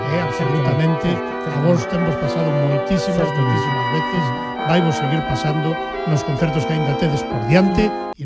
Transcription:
0.00 1.73 E2 soft
0.00 1.10 B2 soft
0.00 0.88 B3 soft
0.00 0.11 E4 soft
0.00 0.43 E4 soft
0.00 0.34 G4 soft
0.00 0.89 G4 medium
0.00 1.29 B4 medium
0.21 0.56 B4 soft
0.43 0.86 F#4 medium
0.43 0.78 G4 soft
0.65 1.00 E4 soft
0.88 1.23 B3 soft
0.88 1.76 G4 medium
0.88 1.34 A4 medium
1.10 1.46 B2 soft
1.31 1.68 B3 soft
1.31 1.78 B4 medium
1.55 1.77 B2 soft
1.76 4.54 B1 soft
1.76 2.27 G4 medium
1.76 2.23 G4 medium
1.76 3.24 D5 medium
2.01 2.38 B2 soft
2.23 2.62 B3 soft
2.23 2.75 F4 medium
2.23 4.54 G4 medium
2.46 2.86 D4 soft
2.72 3.11 G4 soft
2.72 3.21 G4 soft
2.97 3.35 B4 soft
3.21 3.71 G4 medium
3.21 3.59 G4 soft
3.21 4.58 B5 medium
3.46 3.82 D4 soft
3.67 4.04 B3 soft
3.67 4.58 D4 soft
3.90 4.27 B2 soft
4.13 4.49 B3 soft
4.36 4.58 B2 soft
4.59 7.28 A#1 soft
4.59 5.51 E4 soft
4.59 5.06 A#4 medium
4.59 5.96 G5 medium
4.81 5.17 A#2 soft
5.03 5.40 C4 soft
5.03 6.39 G4 medium
5.26 5.63 E4 soft
5.48 5.85 G4 soft
5.48 5.96 G4 soft
5.70 6.07 C5 soft
5.93 6.30 G4 soft
5.93 6.41 G#4 soft
5.93 6.40 F5 medium
6.16 6.53 E4 soft
6.39 6.76 C4 soft
6.39 7.33 E4 soft
6.39 7.31 A#4 soft
6.39 7.32 G5 medium
6.62 6.99 A#2 soft
6.85 7.22 C4 soft
7.07 7.31 A#2 soft
7.30 8.13 G#2 soft
7.30 8.13 F4 soft
7.30 7.80 F4 soft
7.30 8.13 G#5 medium
7.54 7.93 G#3 soft
7.77 8.13 C4 soft
7.77 8.13 D#4 soft
8.01 8.13 F4 soft

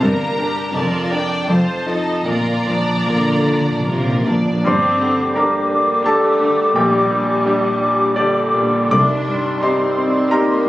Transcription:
0.02 0.63 G1 medium
0.02 0.72 G2 medium
0.02 0.63 G2 medium
0.02 0.36 A#3 soft
0.02 0.73 A#4 medium
0.02 0.36 A#4 soft
0.02 0.74 A#5 medium
0.38 0.71 D4 soft
0.38 0.74 D4 soft
0.38 0.75 G4 soft
0.38 0.71 A#4 soft
0.74 1.37 F1 medium
0.74 1.37 F2 medium
0.74 1.46 F2 soft
0.74 1.10 F4 soft
0.74 1.10 A#4 soft
0.74 1.48 D5 medium
0.74 1.11 A5 medium
1.10 1.45 D4 soft
1.10 1.49 D4 soft
1.10 1.45 A#4 soft
1.10 1.49 D5 soft
1.10 1.48 G5 medium
1.48 2.15 F1 soft
1.48 2.24 F2 soft
1.48 2.15 F2 medium
1.48 1.85 F4 soft
1.48 1.87 C5 medium
1.48 1.86 C5 soft
1.48 2.27 A5 medium
1.86 2.22 D#4 soft
1.86 2.28 D#4 soft
1.86 2.22 F4 soft
1.86 2.27 A4 soft
1.86 2.27 D#5 soft
2.25 2.94 A#1 soft
2.25 4.59 A#2 soft
2.25 2.94 A#2 medium
2.25 2.34 A#2 soft
2.25 2.64 F4 soft
2.25 2.64 A#4 soft
2.25 4.26 D5 soft
2.25 4.22 A#5 medium
2.35 2.41 A#2 soft
2.43 2.50 A#2 soft
2.52 2.59 A#2 soft
2.60 2.67 A#2 soft
2.66 2.74 A#2 soft
2.66 3.30 F3 soft
2.66 3.06 D4 soft
2.66 3.06 D5 soft
2.76 2.83 A#2 soft
2.84 2.90 A#2 soft
2.91 2.98 A#2 soft
2.99 3.07 A#2 soft
3.06 3.74 A#1 soft
3.06 3.14 A#2 soft
3.06 3.82 D3 soft
3.06 3.70 A#3 soft
3.06 3.46 F4 soft
3.06 3.45 A#4 soft
3.15 3.22 A#2 soft
3.23 3.30 A#2 soft
3.31 3.38 A#2 soft
3.46 3.54 A#2 soft
3.46 3.86 D4 soft
3.46 4.10 F4 soft
3.46 3.86 D5 soft
3.55 3.62 A#2 soft
3.63 3.71 A#2 soft
3.72 3.79 A#2 soft
3.80 3.87 A#2 soft
3.86 4.53 A#1 soft
3.86 3.95 A#2 medium
3.86 4.26 C3 soft
3.86 4.50 A#3 soft
3.86 4.23 F4 soft
3.86 4.23 A#4 soft
3.96 4.03 A#2 medium
4.04 4.11 A#2 medium
4.12 4.19 A#2 medium
4.20 4.27 A#2 medium
4.27 4.64 A#2 soft
4.27 4.35 A#2 medium
4.27 4.65 F3 soft
4.27 4.64 D4 soft
4.27 4.64 D5 soft
4.36 4.41 A#2 medium
4.42 4.49 A#2 medium
4.50 4.58 A#2 medium
4.64 5.21 G1 medium
4.64 6.71 G2 medium
4.64 5.20 G2 medium
4.64 8.89 G3 medium
4.64 8.89 G3 soft
4.64 5.31 C4 medium
4.64 8.88 D4 medium
4.64 5.32 C5 medium
4.64 5.32 C6 medium
4.64 8.89 D6 soft
5.01 5.57 D3 soft
5.35 6.05 A#3 medium
5.35 5.87 D4 medium
5.35 5.68 D4 soft
5.35 5.87 G4 medium
5.35 5.68 G4 soft
5.35 6.02 A#4 soft
5.35 5.87 D5 soft
5.35 6.01 A#5 medium
5.71 6.04 D4 soft
6.05 6.75 A3 medium
6.05 6.57 D4 medium
6.05 6.37 D4 soft
6.05 6.57 G4 medium
6.05 6.37 G4 soft
6.05 6.72 A4 medium
6.05 6.57 D5 soft
6.05 6.71 A5 medium
6.40 6.75 D3 soft
6.74 7.31 A#1 medium
6.74 8.89 A#1 medium
6.74 7.31 A#2 medium
6.74 8.14 G3 medium
6.74 7.45 G4 medium
6.74 8.13 G5 medium
7.10 7.67 A#2 soft
7.46 7.78 D4 soft
7.46 7.99 D4 medium
7.46 7.78 G4 soft
7.46 7.99 G4 medium
7.46 7.99 D5 soft
7.80 8.15 D4 soft
8.16 8.91 D3 medium
8.16 8.50 D4 soft
8.16 8.74 D4 medium
8.16 8.50 G4 soft
8.16 8.74 G4 medium
8.16 8.88 D5 medium
8.16 8.74 D5 soft
8.54 8.92 A#2 soft
8.91 9.48 C2 medium
8.91 10.68 C2 medium
8.91 9.48 C3 medium
8.91 10.68 G3 medium
8.91 10.68 G3 soft
8.91 9.63 D4 medium
8.91 10.68 D#4 soft
8.91 9.59 D5 medium
8.91 10.68 C6 soft
8.91 9.58 D6 medium
9.28 9.84 G2 soft
9.63 10.31 C4 medium
9.63 9.94 D#4 soft
9.63 10.14 D#4 medium
9.63 9.94 G4 soft
9.63 10.14 G4 medium
9.63 10.14 C5 soft
9.63 10.28 C5 soft
9.63 10.27 C6 medium
9.97 10.52 C4 soft
10.31 10.68 A#3 medium
10.31 10.68 D#4 medium
10.31 10.62 D#4 soft
10.31 10.62 G4 medium
10.31 10.68 G4 medium
10.31 10.68 A#4 medium
10.31 10.68 C5 soft
10.31 10.68 A#5 medium
10.64 10.68 G2 soft

